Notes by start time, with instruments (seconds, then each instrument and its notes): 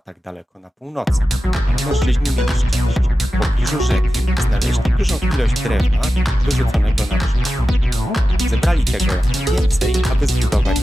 1.07 sub bass B1, acid bass B2, kick
1.20 acid bass B2
1.31 acid bass B2, open hi-hat
1.44 sub bass A1, acid bass F#3
1.54 acid bass D3, kick, clap
1.67 acid bass B2
1.78 acid bass C#3, open hi-hat
1.91 sub bass B1, acid bass A2, digital synth lead A4
2.02 acid bass B3, kick
2.15 acid bass B2
2.25 sub bass B1, acid bass B2, open hi-hat
2.38 acid bass F#3, digital synth lead B4
2.49 acid bass B2, kick, clap
2.62 sub bass B1, acid bass B2
2.73 acid bass B2, open hi-hat
2.86 acid bass A2
2.96 sub bass B1, acid bass B2, kick
3.09 acid bass B2
3.20 acid bass B2, open hi-hat
3.33 sub bass A1, acid bass F#3
3.43 acid bass D3, kick, clap
3.56 acid bass B2
3.67 acid bass C#3, clap, open hi-hat
3.80 sub bass B1, acid bass A2, digital synth lead F#4
3.91 acid bass B3, digital synth lead F#4, kick
4.04 acid bass B2
4.14 sub bass B1, acid bass B2, open hi-hat
4.27 acid bass F#3
4.38 acid bass B2, kick, clap
4.51 sub bass B1, acid bass B2
4.62 acid bass B2, open hi-hat
4.74 acid bass A2
4.85 sub bass B1, acid bass B2, kick
4.98 acid bass B2
5.09 acid bass B2, open hi-hat
5.22 sub bass A1, acid bass F#3
5.32 acid bass D3, kick, clap
5.45 acid bass B2
5.56 acid bass C#3, open hi-hat
5.69 sub bass B1, acid bass A2
5.80 acid bass B3, kick
5.92 acid bass B2
6.03 sub bass B1, acid bass B2, open hi-hat
6.16 acid bass F#3
6.27 acid bass B2, kick, clap
6.40 sub bass B1, acid bass B2
6.50 acid bass B2, open hi-hat
6.64 acid bass A2
6.74 sub bass B1, acid bass B2, kick
6.87 acid bass B2
6.98 acid bass B2, open hi-hat
7.11 sub bass A1, acid bass F#3
7.21 acid bass D3, kick, clap
7.34 acid bass B2
7.45 acid bass C#3, clap, open hi-hat
7.58 sub bass B1, acid bass A2
7.69 acid bass B3, kick
7.81 acid bass B2
7.92 sub bass F#1, acid bass A2, open hi-hat
8.05 acid bass B3
8.16 acid bass B2, kick, clap
8.29 sub bass B1, acid bass F#3
8.39 acid bass B3, open hi-hat
8.52 acid bass B2
8.63 sub bass B1, acid bass B2, kick, closed hi-hat
8.76 acid bass B2
8.87 acid bass B2, open hi-hat
9.00 sub bass A1, acid bass F#3, closed hi-hat
9.10 acid bass D3, kick, clap, closed hi-hat
9.23 acid bass B2, closed hi-hat
9.34 acid bass C#3, open hi-hat
9.47 sub bass B1, acid bass A2, digital synth lead A4, closed hi-hat
9.58 acid bass B3, kick, closed hi-hat
9.71 acid bass B2, closed hi-hat
9.81 sub bass B1, acid bass B2, digital synth lead F#4, open hi-hat
9.94 acid bass F#3, digital synth lead F#4, closed hi-hat
10.05 acid bass B2, kick, clap, closed hi-hat
10.18 sub bass B1, acid bass B2
10.29 acid bass B2, open hi-hat
10.41 acid bass A2, closed hi-hat
10.52 sub bass B1, acid bass B2, kick, closed hi-hat
10.65 acid bass B2, digital synth lead D4
10.76 acid bass B2, open hi-hat